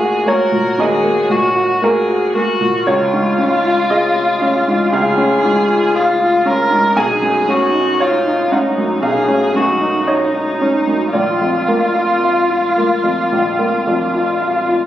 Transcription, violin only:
0.00 0.29 G#4 soft
0.28 0.82 A#4 soft
0.80 1.33 G#4 soft
1.31 1.85 F#4 soft
1.83 2.35 G#4 soft
2.36 2.89 F#4 soft
2.87 4.92 F4 medium
4.93 5.98 G#4 medium
5.96 6.48 F4 soft
6.46 6.99 A#4 medium
6.98 7.52 G#4 soft
7.50 8.03 F#4 medium
8.01 8.54 F4 soft
8.53 9.03 D#4 soft
9.03 9.58 G#4 soft
9.56 10.09 F#4 soft
10.07 11.13 D#4 soft
11.14 14.87 F4 soft

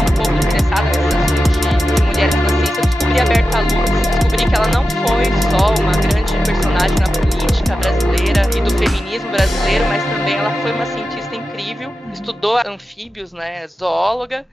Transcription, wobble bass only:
0.00 0.40 F1 medium
0.42 0.58 F1 loud
0.59 1.09 D2 medium
1.11 1.27 F1 medium
1.28 1.78 D2 medium
1.80 2.13 D2 medium
2.14 2.30 D2 loud
2.32 2.65 D2 loud
3.00 3.34 D2 loud
3.35 3.85 D#1 medium
3.87 4.03 G1 medium
4.04 4.54 D#1 loud
4.56 4.89 D#1 loud
5.07 5.92 G1 medium
5.94 6.09 G1 loud
6.11 6.61 D#1 medium
6.63 6.78 G1 medium
6.80 7.30 D#1 medium
7.31 7.65 D#1 loud
7.66 8.85 A#1 medium
8.87 8.96 D1 medium
9.38 9.86 D1 medium

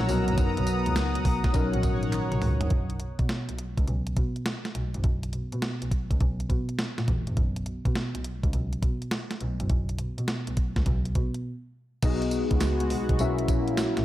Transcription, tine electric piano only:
0.00 0.08 F#3 medium
0.00 0.11 C#4 medium
0.00 0.11 E4 medium
0.00 0.10 A#4 medium
0.08 1.51 F#3 medium
0.08 1.52 B3 medium
0.08 1.52 D#4 medium
0.08 1.52 A#4 medium
1.53 2.68 F#3 medium
1.53 2.69 C#4 medium
1.53 2.69 D#4 medium
1.53 2.69 A#4 medium
12.03 13.17 B3 medium
12.03 13.17 D#4 medium
12.03 13.18 F#4 medium
12.03 13.18 G#4 medium
12.03 13.18 D#5 medium
13.20 14.04 C#4 medium
13.20 14.04 E4 medium
13.20 14.04 F#4 medium
13.20 14.04 A#4 medium
13.20 14.04 E5 medium

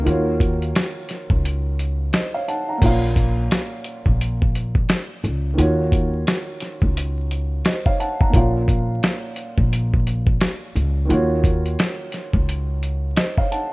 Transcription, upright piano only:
0.02 2.76 D#3 medium
0.02 2.77 A#3 medium
0.02 2.78 F4 medium
0.07 2.79 F#4 medium
0.07 2.11 C#5 medium
2.13 2.33 C5 medium
2.13 2.33 D#5 medium
2.34 2.47 C#5 medium
2.34 2.47 F5 medium
2.48 2.68 F#5 medium
2.48 2.68 A5 medium
2.69 3.02 F#5 medium
2.69 3.01 A#5 medium
2.78 5.52 A#2 medium
2.78 5.53 A#3 medium
2.78 5.54 C#4 medium
2.84 5.55 F4 medium
2.84 5.56 F5 medium
5.54 8.28 D#3 medium
5.54 8.29 A#3 medium
5.54 8.30 F4 medium
5.59 8.30 F#4 medium
5.59 7.62 C#5 medium
7.65 7.85 C5 medium
7.65 7.85 D#5 medium
7.86 7.99 C#5 medium
7.86 7.99 F5 medium
8.00 8.20 F#5 medium
8.00 8.20 A5 medium
8.21 8.54 F#5 medium
8.21 8.53 A#5 medium
8.30 11.04 A#2 medium
8.30 11.05 A#3 medium
8.30 11.05 C#4 medium
8.35 11.06 F4 medium
8.35 11.07 F5 medium
11.05 13.72 D#3 medium
11.05 13.72 A#3 medium
11.05 13.72 F4 medium
11.11 13.72 F#4 medium
11.11 13.14 C#5 medium
13.16 13.37 C5 medium
13.16 13.37 D#5 medium
13.38 13.51 C#5 medium
13.38 13.50 F5 medium
13.52 13.71 F#5 medium
13.52 13.71 A5 medium

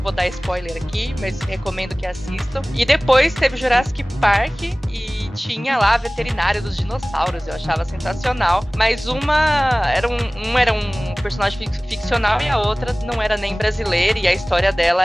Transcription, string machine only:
0.00 1.87 G#3 medium
0.00 1.87 D#4 medium
0.00 1.87 F4 medium
0.00 1.87 C5 medium
1.91 5.29 G#3 medium
1.91 5.29 D#4 medium
1.91 5.29 F#4 medium
1.91 5.29 B4 medium

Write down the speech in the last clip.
vou dar spoiler aqui, mas recomendo que assistam. E depois teve Jurassic Park e tinha lá a veterinária dos dinossauros, eu achava sensacional. Mas uma era um, um era um personagem ficcional e a outra não era nem brasileira e a história dela